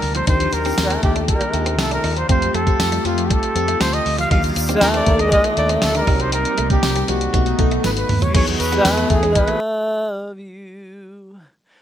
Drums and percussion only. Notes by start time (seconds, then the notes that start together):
0.02 open hi-hat
0.15 closed hi-hat
0.27 kick, closed hi-hat
0.40 closed hi-hat
0.53 closed hi-hat
0.65 closed hi-hat
0.78 snare, closed hi-hat, tambourine
0.90 closed hi-hat
1.03 kick, closed hi-hat
1.16 closed hi-hat
1.28 kick, closed hi-hat
1.41 closed hi-hat
1.54 closed hi-hat
1.66 closed hi-hat
1.79 snare, closed hi-hat, tambourine
1.91 closed hi-hat
2.04 open hi-hat
2.17 closed hi-hat
2.29 kick, closed hi-hat
2.42 closed hi-hat
2.54 closed hi-hat
2.67 kick, closed hi-hat
2.80 snare, closed hi-hat, tambourine
2.92 closed hi-hat
3.05 closed hi-hat
3.18 closed hi-hat
3.30 kick, closed hi-hat
3.43 closed hi-hat
3.56 closed hi-hat
3.68 closed hi-hat
3.81 snare, closed hi-hat, tambourine
3.93 closed hi-hat
4.06 open hi-hat
4.18 closed hi-hat
4.31 kick, closed hi-hat
4.44 closed hi-hat
4.56 closed hi-hat
4.69 closed hi-hat
4.81 snare, closed hi-hat, tambourine
4.94 closed hi-hat
5.06 kick, closed hi-hat
5.19 closed hi-hat
5.32 kick, closed hi-hat
5.44 closed hi-hat
5.57 closed hi-hat
5.69 closed hi-hat
5.82 snare, closed hi-hat, tambourine
5.95 closed hi-hat
6.07 kick, open hi-hat
6.20 closed hi-hat
6.32 closed hi-hat
6.45 closed hi-hat
6.58 closed hi-hat
6.70 kick, closed hi-hat
6.83 snare, closed hi-hat, tambourine
6.96 closed hi-hat
7.08 closed hi-hat
7.21 closed hi-hat
7.34 kick, closed hi-hat
7.46 closed hi-hat
7.59 kick, closed hi-hat
7.71 closed hi-hat
7.84 snare, closed hi-hat, tambourine
7.97 closed hi-hat
8.09 mid tom, open hi-hat
8.22 closed hi-hat, floor tom
8.35 kick, closed hi-hat, crash
8.48 closed hi-hat
8.60 closed hi-hat
8.72 closed hi-hat
8.85 snare, closed hi-hat, tambourine
8.97 closed hi-hat
9.10 kick, closed hi-hat
9.23 closed hi-hat
9.35 kick, closed hi-hat
9.48 closed hi-hat